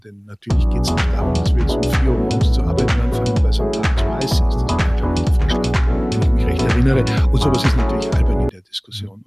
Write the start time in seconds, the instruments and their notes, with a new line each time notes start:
0.50 fingered electric bass E2, grand piano F#3 B3 D4 E4 G#4, clean electric guitar F#3 B3 D4 G#4, string machine D4 G#4 F#5, kick, closed hi-hat
0.74 fingered electric bass B1
0.87 fingered electric bass E1, grand piano F#3 B3 D4 E4 G#4, clean electric guitar B3 D4 G#4, closed hi-hat
0.97 clean electric guitar F#3 B3 D4, kick, clap, closed hi-hat
1.21 fingered electric bass E1, grand piano F#3 B3 D4 E4 B4, clean electric guitar F#3 B3 D4 G#4
1.35 fingered electric bass E2, closed hi-hat
1.46 kick, closed hi-hat
1.59 fingered electric bass D2, clap
1.69 grand piano F#3 B3 D4 E4 G#4, clean electric guitar F#3 B3 D4 G#4
1.83 fingered electric bass B1, closed hi-hat
1.93 clean electric guitar F#3 B3, kick, clap, closed hi-hat
2.06 grand piano F#3 B3 C#4 E4 A4
2.17 clean electric guitar E3 B3 C#4 F#4, string machine C#4 B4, muted fingered electric bass stroke
2.30 fingered electric bass A2, clean electric guitar B3 C#4 F#4, closed hi-hat
2.40 clean electric guitar E3 B3 C#4, grand piano F#3 B3 C#4 E4 A4, kick, closed hi-hat
2.65 fingered electric bass E2
2.77 fingered electric bass A1, grand piano F#3 B3 C#4 E4 A4, clean electric guitar B3 C#4 F#4, closed hi-hat
2.88 fingered electric bass A2, clean electric guitar E3 B3 C#4, kick, clap, closed hi-hat
3.12 fingered electric bass A1, clean electric guitar E3 B3 C#4 F#4, grand piano F#3 B3 C#4 E4 B4
3.26 fingered electric bass A2, closed hi-hat
3.36 clean electric guitar E3 A3 C#4 G#4, string machine A3 E4 G#5, kick, closed hi-hat
3.59 clean electric guitar E3 A3 C#4 G#4, grand piano F#3 A3 C#4 E4 G#4
3.73 closed hi-hat
3.83 clean electric guitar E3 A3 C#4, kick, clap, closed hi-hat
3.97 fingered electric bass F#1, grand piano F#3 A3 C#4 E4 G#4, clap
4.07 clean electric guitar E3 A3 C#4 G#4
4.21 clean electric guitar A3 C#4 G#4, closed hi-hat
4.31 fingered electric bass E2, grand piano F#3 B3 D4 E4 G#4, clean electric guitar F#3 B3 D4 G#4, string machine D4 G#4 F#5, kick, closed hi-hat
4.55 fingered electric bass B1
4.68 fingered electric bass E1, grand piano F#3 B3 D4 E4 G#4, clean electric guitar B3 D4 G#4, closed hi-hat
4.79 fingered electric bass E2, clean electric guitar F#3 B3 G#4, kick, clap, closed hi-hat
5.02 fingered electric bass E1, clean electric guitar F#3 B3 D4 G#4, grand piano F#3 B3 D4 E4 B4
5.16 fingered electric bass E2, closed hi-hat
5.27 kick, closed hi-hat
5.40 fingered electric bass D2, clap
5.50 grand piano F#3 B3 D4 E4 G#4, clean electric guitar F#3 B3 D4 G#4
5.64 fingered electric bass B1, closed hi-hat
5.74 clean electric guitar F#3 B3, kick, clap, closed hi-hat
5.87 grand piano F#3 B3 C#4 E4 A4
5.98 clean electric guitar E3 B3 C#4 F#4, string machine C#4 B4 F#5, muted fingered electric bass stroke
6.11 fingered electric bass A2, clean electric guitar B3 C#4 F#4, closed hi-hat
6.21 clean electric guitar E3 B3 C#4, grand piano F#3 B3 C#4 E4 A4, kick, closed hi-hat
6.46 fingered electric bass E2
6.58 fingered electric bass A1, grand piano F#3 B3 C#4 E4 A4, clean electric guitar B3 C#4 F#4, closed hi-hat
6.70 fingered electric bass A2, clean electric guitar C#4, kick, clap, closed hi-hat
6.93 fingered electric bass A1, clean electric guitar E3 B3 C#4 F#4, grand piano F#3 B3 C#4 E4 B4
7.07 fingered electric bass A2, closed hi-hat
7.16 clean electric guitar E3 A3 C#4 G#4, string machine A3 E4 G#5, kick, closed hi-hat
7.31 muted fingered electric bass stroke
7.41 fingered electric bass F#1, clean electric guitar E3 A3 C#4 G#4, grand piano F#3 A3 C#4 E4 G#4
7.54 closed hi-hat
7.65 clean electric guitar E3 A3 G#4, kick, clap, closed hi-hat
7.78 grand piano F#3 A3 C#4 E4 G#4, clap
7.88 clean electric guitar E3 A3 C#4 G#4
8.01 clean electric guitar A3 C#4 G#4, closed hi-hat
8.12 fingered electric bass E2, clean electric guitar F#3 B3 D4 G#4, grand piano F#3 B3 D4 E4 G#4, string machine D4 G#4 F#5, kick, closed hi-hat
8.36 fingered electric bass B1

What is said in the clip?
Denn natürlich geht es nicht darum, dass wir jetzt um vier Uhr morgens zu arbeiten anfangen, weil es am Tag zu heiß ist. Das war ja, glaube ich, der Vorschlag, wenn ich mich recht erinnere. Und sowas ist natürlich albern in der Diskussion mhm.